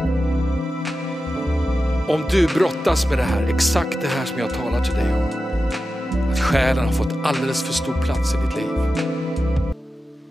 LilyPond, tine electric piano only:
\new Staff \with { instrumentName = "Tine electric piano" } { \time 4/4 \key c \lydian \tempo 4 = 74 <e c' d' b'>1 | <fis c' e' b'>2.~ <fis c' e' b'>8 <fis c' e' d''>8 | <e c' d' b'>2. <e c' d' b'>4 | }